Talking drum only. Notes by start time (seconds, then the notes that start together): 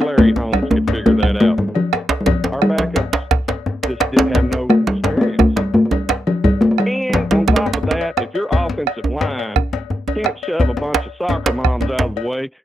0.01 C4
0.18 A3
0.52 G3
0.62 C4
0.71 A3
1.06 A3
1.23 G3
1.41 A3
1.58 G3
1.68 G3
1.76 F3
2.21 G3
2.28 F3
2.62 G3
2.79 F3
4.17 C4
4.70 A3
4.87 G3
5.17 A3 C4
5.39 A3
5.56 G3
5.74 A3
5.85 A3
5.92 G3
6.27 F3
6.44 G3
6.61 A3
6.71 A3
6.79 G3
7.09 G3
7.14 F3
7.32 G3
7.48 A3